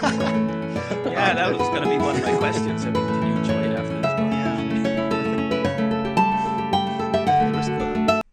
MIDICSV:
0, 0, Header, 1, 2, 480
1, 0, Start_track
1, 0, Key_signature, 3, "major"
1, 0, Tempo, 551978
1, 656, Time_signature, 3, 2, 24, 8
1, 3046, Tempo, 541028
1, 7225, End_track
2, 0, Start_track
2, 0, Title_t, "Nylon-string guitar"
2, 0, Program_c, 0, 24
2, 0, Note_on_c, 0, 45, 62
2, 0, Note_on_c, 0, 52, 46
2, 0, Note_on_c, 0, 57, 49
2, 0, Note_on_c, 0, 71, 77
2, 52, Note_on_c, 0, 61, 62
2, 152, Note_off_c, 0, 71, 0
2, 170, Note_off_c, 0, 52, 0
2, 175, Note_on_c, 0, 73, 87
2, 181, Note_on_c, 0, 52, 55
2, 287, Note_off_c, 0, 57, 0
2, 298, Note_on_c, 0, 57, 51
2, 411, Note_off_c, 0, 52, 0
2, 418, Note_off_c, 0, 45, 0
2, 421, Note_on_c, 0, 52, 52
2, 530, Note_off_c, 0, 61, 0
2, 541, Note_on_c, 0, 61, 53
2, 639, Note_off_c, 0, 73, 0
2, 658, Note_on_c, 0, 74, 82
2, 659, Note_off_c, 0, 57, 0
2, 659, Note_off_c, 0, 61, 0
2, 660, Note_off_c, 0, 52, 0
2, 666, Note_on_c, 0, 47, 61
2, 783, Note_on_c, 0, 56, 51
2, 903, Note_on_c, 0, 59, 55
2, 1024, Note_on_c, 0, 64, 54
2, 1129, Note_off_c, 0, 59, 0
2, 1140, Note_on_c, 0, 59, 56
2, 1250, Note_off_c, 0, 56, 0
2, 1260, Note_on_c, 0, 56, 53
2, 1351, Note_off_c, 0, 74, 0
2, 1375, Note_off_c, 0, 59, 0
2, 1383, Note_on_c, 0, 59, 56
2, 1386, Note_on_c, 0, 71, 78
2, 1485, Note_off_c, 0, 64, 0
2, 1496, Note_on_c, 0, 64, 58
2, 1602, Note_off_c, 0, 59, 0
2, 1604, Note_off_c, 0, 71, 0
2, 1608, Note_on_c, 0, 68, 91
2, 1612, Note_on_c, 0, 59, 57
2, 1723, Note_off_c, 0, 64, 0
2, 1726, Note_off_c, 0, 56, 0
2, 1728, Note_off_c, 0, 68, 0
2, 1736, Note_on_c, 0, 56, 56
2, 1736, Note_on_c, 0, 64, 72
2, 1846, Note_off_c, 0, 59, 0
2, 1851, Note_off_c, 0, 64, 0
2, 1855, Note_on_c, 0, 59, 53
2, 1855, Note_on_c, 0, 66, 82
2, 1961, Note_off_c, 0, 66, 0
2, 1964, Note_on_c, 0, 64, 55
2, 1968, Note_on_c, 0, 68, 89
2, 2061, Note_off_c, 0, 47, 0
2, 2088, Note_off_c, 0, 64, 0
2, 2089, Note_off_c, 0, 68, 0
2, 2093, Note_off_c, 0, 56, 0
2, 2093, Note_off_c, 0, 59, 0
2, 2093, Note_on_c, 0, 69, 83
2, 2098, Note_on_c, 0, 45, 67
2, 2219, Note_on_c, 0, 57, 58
2, 2331, Note_on_c, 0, 52, 59
2, 2451, Note_on_c, 0, 61, 61
2, 2551, Note_off_c, 0, 69, 0
2, 2552, Note_off_c, 0, 52, 0
2, 2563, Note_on_c, 0, 52, 58
2, 2563, Note_on_c, 0, 71, 91
2, 2667, Note_off_c, 0, 57, 0
2, 2677, Note_on_c, 0, 57, 61
2, 2785, Note_off_c, 0, 52, 0
2, 2796, Note_on_c, 0, 52, 55
2, 2909, Note_off_c, 0, 61, 0
2, 2919, Note_on_c, 0, 61, 64
2, 3022, Note_off_c, 0, 71, 0
2, 3024, Note_off_c, 0, 52, 0
2, 3034, Note_on_c, 0, 52, 65
2, 3034, Note_on_c, 0, 73, 90
2, 3149, Note_off_c, 0, 57, 0
2, 3160, Note_on_c, 0, 57, 59
2, 3271, Note_off_c, 0, 52, 0
2, 3281, Note_on_c, 0, 52, 62
2, 3388, Note_off_c, 0, 61, 0
2, 3399, Note_on_c, 0, 61, 57
2, 3495, Note_off_c, 0, 45, 0
2, 3502, Note_off_c, 0, 73, 0
2, 3513, Note_on_c, 0, 49, 70
2, 3517, Note_on_c, 0, 76, 94
2, 3523, Note_off_c, 0, 57, 0
2, 3523, Note_off_c, 0, 61, 0
2, 3524, Note_off_c, 0, 52, 0
2, 3642, Note_on_c, 0, 57, 62
2, 3767, Note_on_c, 0, 61, 69
2, 3888, Note_on_c, 0, 64, 68
2, 3993, Note_off_c, 0, 61, 0
2, 4003, Note_on_c, 0, 61, 59
2, 4101, Note_off_c, 0, 57, 0
2, 4112, Note_on_c, 0, 57, 64
2, 4214, Note_off_c, 0, 76, 0
2, 4224, Note_off_c, 0, 61, 0
2, 4235, Note_on_c, 0, 61, 56
2, 4239, Note_on_c, 0, 73, 85
2, 4339, Note_off_c, 0, 64, 0
2, 4349, Note_on_c, 0, 64, 67
2, 4458, Note_off_c, 0, 61, 0
2, 4468, Note_on_c, 0, 61, 63
2, 4470, Note_off_c, 0, 73, 0
2, 4472, Note_on_c, 0, 69, 101
2, 4585, Note_off_c, 0, 57, 0
2, 4596, Note_on_c, 0, 57, 63
2, 4698, Note_off_c, 0, 61, 0
2, 4709, Note_on_c, 0, 61, 66
2, 4818, Note_off_c, 0, 69, 0
2, 4821, Note_off_c, 0, 64, 0
2, 4827, Note_on_c, 0, 71, 95
2, 4832, Note_on_c, 0, 64, 70
2, 4915, Note_off_c, 0, 49, 0
2, 4943, Note_off_c, 0, 64, 0
2, 4947, Note_on_c, 0, 49, 82
2, 4947, Note_on_c, 0, 73, 102
2, 4951, Note_off_c, 0, 61, 0
2, 4951, Note_off_c, 0, 71, 0
2, 4953, Note_off_c, 0, 57, 0
2, 5066, Note_on_c, 0, 57, 63
2, 5181, Note_on_c, 0, 69, 73
2, 5303, Note_on_c, 0, 67, 66
2, 5407, Note_off_c, 0, 73, 0
2, 5411, Note_on_c, 0, 81, 121
2, 5416, Note_on_c, 0, 55, 69
2, 5532, Note_off_c, 0, 57, 0
2, 5543, Note_on_c, 0, 57, 65
2, 5653, Note_off_c, 0, 69, 0
2, 5663, Note_on_c, 0, 69, 64
2, 5766, Note_off_c, 0, 67, 0
2, 5776, Note_on_c, 0, 67, 73
2, 5884, Note_off_c, 0, 81, 0
2, 5896, Note_off_c, 0, 55, 0
2, 5906, Note_on_c, 0, 55, 66
2, 5908, Note_on_c, 0, 79, 115
2, 6019, Note_off_c, 0, 57, 0
2, 6030, Note_on_c, 0, 57, 65
2, 6133, Note_off_c, 0, 69, 0
2, 6143, Note_on_c, 0, 69, 72
2, 6253, Note_off_c, 0, 79, 0
2, 6259, Note_off_c, 0, 67, 0
2, 6269, Note_on_c, 0, 67, 70
2, 6269, Note_on_c, 0, 76, 113
2, 6351, Note_off_c, 0, 49, 0
2, 6381, Note_off_c, 0, 76, 0
2, 6384, Note_on_c, 0, 78, 105
2, 6387, Note_off_c, 0, 55, 0
2, 6387, Note_off_c, 0, 69, 0
2, 6389, Note_off_c, 0, 57, 0
2, 6390, Note_off_c, 0, 67, 0
2, 6390, Note_on_c, 0, 50, 84
2, 6503, Note_on_c, 0, 57, 64
2, 6623, Note_on_c, 0, 69, 86
2, 6742, Note_on_c, 0, 66, 67
2, 6852, Note_off_c, 0, 50, 0
2, 6855, Note_on_c, 0, 62, 66
2, 6979, Note_off_c, 0, 57, 0
2, 6990, Note_on_c, 0, 57, 63
2, 7092, Note_off_c, 0, 78, 0
2, 7096, Note_off_c, 0, 69, 0
2, 7106, Note_on_c, 0, 69, 70
2, 7109, Note_on_c, 0, 76, 113
2, 7217, Note_off_c, 0, 66, 0
2, 7225, Note_off_c, 0, 57, 0
2, 7225, Note_off_c, 0, 62, 0
2, 7225, Note_off_c, 0, 69, 0
2, 7225, Note_off_c, 0, 76, 0
2, 7225, End_track
0, 0, End_of_file